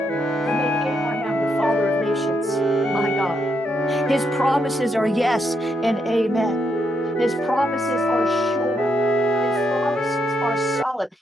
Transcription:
0.00 0.11 C#5 medium
0.07 1.10 D3 medium
0.07 0.45 G#3 medium
0.07 0.46 E4 medium
0.07 0.49 B4 medium
0.46 0.83 G#3 soft
0.46 0.85 E4 soft
0.46 0.85 G#5 medium
0.84 1.22 G#3 soft
0.84 1.23 E4 medium
0.84 1.24 F#5 medium
1.22 2.29 C#3 medium
1.22 1.61 A3 medium
1.22 1.62 E4 medium
1.22 1.64 E5 medium
1.63 2.01 A3 medium
1.63 2.02 E4 soft
1.63 2.04 D5 medium
2.02 2.32 A3 soft
2.02 2.44 E4 medium
2.02 2.44 G#4 medium
2.43 3.52 C#3 medium
2.43 2.84 A3 medium
2.43 2.84 G4 medium
2.43 2.86 A4 medium
2.84 3.25 A3 soft
2.84 3.25 G4 soft
2.84 3.27 F#5 medium
3.26 3.66 A3 soft
3.26 3.55 G4 soft
3.26 3.67 E5 medium
3.65 4.79 D3 medium
3.65 4.08 C#4 soft
3.65 4.08 F#4 soft
3.65 4.08 D5 medium
4.07 4.51 C#4 soft
4.07 4.50 F#4 soft
4.07 4.52 B4 medium
4.51 4.94 C#4 soft
4.51 4.94 F#4 soft
4.51 4.82 A4 medium
4.94 6.11 E3 soft
4.94 5.39 B3 soft
4.94 5.39 E4 soft
4.94 6.25 G#4 medium
5.40 5.83 B3 soft
5.40 5.82 E4 soft
5.83 6.27 B3 soft
5.83 6.26 E4 soft
6.27 7.42 E3 soft
6.27 6.73 B3 soft
6.27 6.71 B3 soft
6.27 7.12 A4 medium
6.71 7.15 B3 soft
6.71 7.16 G#4 soft
7.15 7.56 B3 soft
7.15 7.57 F#4 soft
7.15 7.36 B4 medium
7.38 7.59 D5 medium
7.57 8.78 A2 medium
7.57 8.20 E4 soft
7.57 8.61 E4 medium
7.57 7.99 C#5 medium
7.97 8.77 D5 medium
8.18 8.80 F#4 soft
8.76 9.96 B2 medium
8.76 9.98 G#4 medium
8.76 9.80 G#4 medium
8.76 9.58 E5 medium
9.57 9.96 D5 medium
9.96 10.83 C#3 medium
9.96 10.83 A4 medium
9.96 10.78 C#5 medium
10.76 10.83 B4 medium

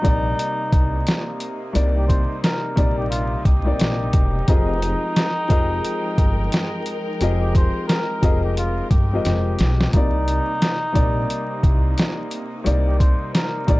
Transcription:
0.00 4.44 C3 medium
0.00 1.45 C3 medium
0.00 1.45 G3 medium
0.00 4.44 A#3 medium
0.00 1.46 A#3 medium
0.00 1.71 D#4 loud
0.00 9.89 D#4 medium
0.00 1.46 D#4 medium
0.04 0.33 A#1 medium
0.04 1.47 D5 loud
0.04 kick medium
0.04 closed hi-hat medium
0.39 closed hi-hat medium
0.72 1.01 C2 medium
0.72 kick loud
0.72 closed hi-hat medium
1.07 snare loud
1.07 closed hi-hat loud
1.40 closed hi-hat medium
1.73 2.20 C2 loud
1.73 2.70 C3 medium
1.73 2.70 G3 medium
1.73 2.71 A#3 medium
1.73 2.71 D#4 medium
1.73 2.71 D5 loud
1.73 closed hi-hat medium
1.96 2.07 G4 medium
2.08 2.39 C5 medium
2.08 kick medium
2.08 closed hi-hat medium
2.43 2.94 A#4 medium
2.43 snare loud
2.43 closed hi-hat medium
2.76 3.33 A#1 medium
2.76 3.40 C3 loud
2.76 3.41 G3 medium
2.76 3.41 A#3 medium
2.76 3.42 D#4 medium
2.76 3.42 D5 loud
2.76 kick medium
2.76 closed hi-hat medium
2.98 3.10 G4 medium
3.10 3.42 F4 loud
3.10 closed hi-hat medium
3.45 3.73 C2 medium
3.45 4.44 G4 medium
3.45 kick loud
3.45 closed hi-hat medium
3.64 4.42 C3 medium
3.64 4.42 G3 medium
3.64 4.42 A#3 medium
3.64 4.43 D#4 medium
3.64 4.43 D5 loud
3.79 4.08 A#1 loud
3.79 snare loud
3.79 closed hi-hat loud
4.13 4.42 E1 loud
4.13 kick loud
4.13 closed hi-hat medium
4.47 4.93 F1 loud
4.47 5.28 F3 medium
4.47 9.89 F3 medium
4.47 9.90 G#3 medium
4.47 5.28 C4 medium
4.47 7.17 D#4 loud
4.47 5.29 G4 medium
4.47 5.29 G#4 medium
4.47 9.89 A#4 medium
4.47 5.29 A#4 medium
4.47 5.30 D#5 loud
4.47 9.90 G5 medium
4.47 kick loud
4.47 closed hi-hat medium
4.82 closed hi-hat medium
5.16 snare loud
5.16 closed hi-hat loud
5.48 5.78 F1 medium
5.48 6.91 F3 medium
5.48 6.91 C4 medium
5.48 6.92 G4 medium
5.48 6.92 G#4 medium
5.48 6.92 A#4 medium
5.48 6.92 D#5 loud
5.48 kick medium
5.48 closed hi-hat medium
5.84 closed hi-hat medium
6.18 6.46 G1 medium
6.18 kick loud
6.18 closed hi-hat medium
6.52 snare loud
6.52 closed hi-hat loud
6.86 closed hi-hat medium
7.20 7.65 F1 loud
7.20 8.16 F3 medium
7.20 8.16 C4 medium
7.20 8.17 G4 medium
7.20 8.17 G#4 medium
7.20 8.17 A#4 medium
7.20 8.18 D#5 loud
7.20 closed hi-hat medium
7.41 7.53 G4 medium
7.55 7.86 C5 medium
7.55 kick medium
7.55 closed hi-hat medium
7.88 8.39 A#4 medium
7.88 snare loud
7.88 closed hi-hat medium
8.21 8.79 F1 medium
8.21 8.86 F3 medium
8.21 8.86 C4 medium
8.21 8.87 G4 medium
8.21 8.87 G#4 medium
8.21 8.87 A#4 medium
8.21 8.87 D#5 loud
8.21 kick medium
8.21 closed hi-hat medium
8.44 8.56 G4 medium
8.57 8.88 F4 loud
8.57 closed hi-hat medium
8.90 9.19 G1 medium
8.90 9.89 G4 medium
8.90 kick loud
8.90 closed hi-hat medium
9.13 9.89 F3 medium
9.13 9.89 G#3 medium
9.13 9.89 C4 medium
9.13 9.89 G4 medium
9.13 9.90 A#4 medium
9.13 9.90 D#5 medium
9.25 9.53 F1 loud
9.25 snare medium
9.25 closed hi-hat loud
9.59 9.87 B1 loud
9.59 snare medium
9.59 closed hi-hat medium
9.81 snare medium
9.93 10.38 C2 loud
9.93 13.80 C3 medium
9.93 10.74 C3 medium
9.93 10.74 G3 medium
9.93 13.80 A#3 medium
9.93 10.75 A#3 medium
9.93 12.62 D#4 loud
9.93 13.80 D#4 medium
9.93 10.75 D#4 medium
9.93 10.76 D5 loud
9.93 kick loud
9.93 closed hi-hat medium
10.28 closed hi-hat medium
10.62 snare loud
10.62 closed hi-hat medium
10.92 11.23 A#1 medium
10.92 12.36 C3 medium
10.92 12.36 G3 medium
10.92 12.37 A#3 medium
10.92 12.37 D#4 medium
10.92 12.37 D5 loud
10.92 kick medium
10.92 closed hi-hat medium
11.30 closed hi-hat medium
11.63 11.91 C2 loud
11.63 kick loud
11.63 closed hi-hat medium
11.98 snare loud
11.98 closed hi-hat loud
12.31 closed hi-hat medium
12.64 13.11 C2 loud
12.64 13.61 C3 medium
12.64 13.61 G3 medium
12.64 13.61 A#3 medium
12.64 13.62 D#4 medium
12.64 13.62 D5 loud
12.64 closed hi-hat medium
12.87 12.98 G4 medium
12.99 13.30 C5 medium
12.99 kick medium
12.99 closed hi-hat medium
13.34 13.80 A#4 medium
13.34 snare loud
13.34 closed hi-hat loud
13.67 13.80 A#1 medium
13.67 13.80 C3 medium
13.67 13.80 G3 medium
13.67 13.80 A#3 medium
13.67 13.80 D#4 medium
13.67 13.80 D5 loud
13.67 kick medium
13.67 closed hi-hat medium

